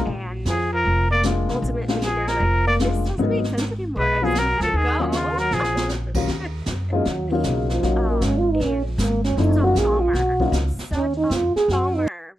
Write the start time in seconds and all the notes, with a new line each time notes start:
0.07 A#1, brush sweep
0.45 F2 F3 G#4, snare, hi-hat pedal
0.72 F3 A#4
0.85 F1, brush sweep
1.11 A#3 D5
1.23 G#3 A#3 D4 F4, snare, hi-hat pedal
1.49 B1, snare
1.62 A#1, brush sweep
1.88 G#3 A#3 D4 F4, snare
2.01 F3 G#4, snare, hi-hat pedal
2.27 F3 A#4, snare
2.40 F1, brush sweep
2.67 A#3 D5
2.79 G#3 A#3 D4 F4, snare, hi-hat pedal
3.05 snare
3.18 G#1 F#3 A#3 B3 D#4, brush sweep
3.44 snare
3.57 snare, hi-hat pedal
3.96 B1 G#3 B4, brush sweep
4.22 F3 F#3 A#3 B3 F4 G#4
4.35 F#3 A#4, snare, hi-hat pedal
4.60 C#2 F3 A4, snare
4.73 D#2 D#3 G#4, brush sweep
5.00 A#2 F#3 A#3 C#4 F4
5.12 C#3 F4, snare, hi-hat pedal
5.38 F#3 A#4, snare
5.51 A#1 F3 G#4, snare
5.64 snare
5.77 snare
5.89 snare, hi-hat pedal
6.14 D#2 F#3 A#3 C#4 F4, kick, crash
6.28 D#2, brush sweep, snare
6.66 F#2, snare, hi-hat pedal
6.92 F#3 G#3 A#3 C#4 D#4 F4
7.05 D#2 F#3, brush sweep, snare
7.32 D#3 F#3 A#3 C#4 D#4 F4
7.44 B1 C#3, snare, hi-hat pedal
7.69 F3, snare
7.83 A#1 F#3 A#3 C#4 D#4 F4, brush sweep, snare
8.10 A#3
8.21 G#1 C#4, snare, hi-hat pedal
8.38 F4
8.51 D#4
8.60 A#1 C#4, brush sweep, snare
8.86 F3
8.98 G#1 A#3, snare, hi-hat pedal
9.24 C#4, snare
9.37 F#1 F3 A3 C4 D4 D#4 E4, brush sweep, snare
9.63 F#3 A#3 C#4 D#4 F4 F#4
9.75 A#1 G#4, snare, hi-hat pedal
10.01 F4
10.13 B1 F#4, brush sweep, snare
10.40 F#3 A#3 C#4 D#4 F4, kick
10.52 C#2, snare, hi-hat pedal
10.78 muted upright bass stroke, snare
10.91 D#2, brush sweep, snare
10.95 C#4
11.17 D#4
11.30 F2 F4, snare, hi-hat pedal
11.55 G#4, muted upright bass stroke, snare
11.68 F#2 F#4, brush sweep, snare
11.96 D#4